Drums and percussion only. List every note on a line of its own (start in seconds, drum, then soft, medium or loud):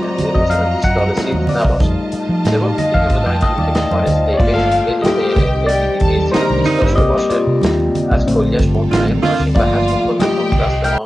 0.03 muted conga soft
0.18 closed hi-hat medium
0.18 low conga medium
0.35 kick medium
0.51 closed hi-hat medium
0.82 kick medium
0.82 closed hi-hat medium
0.99 high conga medium
1.17 snare loud
1.17 closed hi-hat medium
1.32 muted conga soft
1.32 high conga medium
1.47 open hi-hat medium
1.47 low conga medium
1.65 kick medium
1.80 kick loud
1.80 closed hi-hat medium
1.80 low conga medium
2.12 closed hi-hat medium
2.45 snare loud
2.45 closed hi-hat medium
2.45 muted conga soft
2.45 high conga medium
2.78 closed hi-hat medium
2.78 low conga medium
2.94 kick medium
3.10 kick medium
3.10 closed hi-hat medium
3.27 muted conga soft
3.41 kick medium
3.41 closed hi-hat medium
3.58 high conga medium
3.74 snare loud
3.74 closed hi-hat medium
3.74 muted conga soft
3.91 muted conga soft
3.91 high conga medium
4.06 closed hi-hat medium
4.06 low conga medium
4.40 kick loud
4.40 crash loud
4.56 snare soft
4.56 muted conga soft
4.71 closed hi-hat medium
5.04 snare loud
5.04 closed hi-hat medium
5.04 muted conga soft
5.04 high conga medium
5.36 kick loud
5.36 closed hi-hat medium
5.36 low conga medium
5.69 closed hi-hat medium
6.00 kick medium
6.00 closed hi-hat medium
6.16 high conga medium
6.34 snare loud
6.34 closed hi-hat loud
6.50 muted conga soft
6.50 high conga medium
6.64 open hi-hat medium
6.64 low conga medium
6.82 kick medium
6.98 kick loud
6.98 closed hi-hat medium
6.98 muted conga soft
7.14 snare soft
7.14 muted conga soft
7.30 closed hi-hat medium
7.62 snare loud
7.62 closed hi-hat medium
7.62 muted conga soft
7.62 high conga medium
7.80 muted conga soft
7.95 closed hi-hat medium
7.95 low conga medium
8.11 kick medium
8.28 closed hi-hat loud
8.43 muted conga soft
8.59 kick medium
8.59 closed hi-hat medium
8.75 high conga medium
8.91 snare loud
8.91 closed hi-hat loud
8.91 muted conga soft
9.08 muted conga soft
9.08 high conga medium
9.23 open hi-hat medium
9.23 low conga medium
9.56 kick loud
9.56 closed hi-hat medium
9.88 closed hi-hat medium
10.20 snare loud
10.20 closed hi-hat loud
10.20 muted conga soft
10.20 high conga medium
10.37 muted conga soft
10.52 kick loud
10.52 crash medium
10.52 low conga medium
10.84 closed hi-hat medium
10.84 muted conga soft